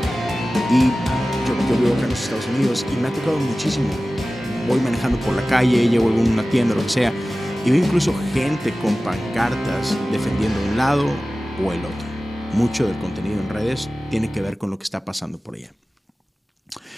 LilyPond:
<<
  \new Staff \with { instrumentName = "Lead electric guitar" } { \time 4/4 \key d \minor \tempo 4 = 115 f''8 a''8 bes''2~ bes''8 r8 | r1 | r1 | r1 |
r1 | r1 | r1 | }
  \new Staff \with { instrumentName = "Distorted electric guitar" } { \clef bass \time 4/4 \key d \minor <bes, f bes>2 <c g c'>2 | <g, d g>4. <g, d g>2~ <g, d g>8 | <bes, f bes>4. <bes, f bes>8 <c g c'>4. <c g c'>8 | <g, d g>4. <g, d g>2~ <g, d g>8 |
<bes, f bes>4. <bes, f bes>8 <c g c'>4. <c g c'>8 | <d, a, d>1~ | <d, a, d>1 | }
  \new Staff \with { instrumentName = "Overdriven electric guitar" } { \clef bass \time 4/4 \key d \minor <bes, f bes>2 <c g c'>2 | <g, d g>2 <g, d g>2 | <bes, f bes>2 <c g c'>2 | <g, d g>2 <g, d g>2 |
<bes, f bes>2 <c g c'>2 | <d, a, d>1~ | <d, a, d>1 | }
  \new Staff \with { instrumentName = "Fingered electric bass" } { \clef bass \time 4/4 \key d \minor bes,,8 bes,,8 bes,,8 bes,,8 c,8 c,8 c,8 c,8 | g,,8 g,,8 g,,8 g,,8 g,,8 g,,8 d,8 g,,8 | bes,,8 bes,,8 bes,,8 bes,,8 c,8 c,8 g,8 f,,8 | g,,8 g,,8 g,,8 g,,8 g,,8 g,,8 d,8 b,,8 |
bes,,8 bes,,8 bes,,8 bes,,8 c,8 c,8 g,8 c,8 | d,,1~ | d,,1 | }
  \new DrumStaff \with { instrumentName = "Drums" } \drummode { \time 4/4 <bd cymr>8 <bd cymr>8 <cymr sn>8 <bd cymr>8 <bd cymr>16 sn16 cymr8 sn16 sn16 sn16 sn16 | <cymc bd>8 hh8 <hh sn>8 <hh bd>8 hh8 hh16 sn16 <hh sn>8 <hh bd>8 | <hh bd>8 hh8 <hh sn>8 <hh bd>8 hh8 hh8 <hh sn>8 <hh bd>8 | <hh bd>8 hh8 <hh sn>8 <hh bd>8 hh8 hh8 <hh sn>8 <hh bd>8 |
<hh bd>8 hh8 <hh sn>8 <hh bd>8 hh8 hh8 <hh sn>8 sn16 tomfh16 | <cymc bd>4 r4 r4 r4 | r4 r4 r4 r4 | }
>>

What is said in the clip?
Y ah, yo, yo vivo acá en los Estados Unidos y me ha tocado muchísimo. Voy manejando por la calle, llego a alguna tienda, lo que sea, y veo incluso gente con pancartas defendiendo un lado o el otro. Mucho del contenido en redes tiene que ver con lo que está pasando por allá.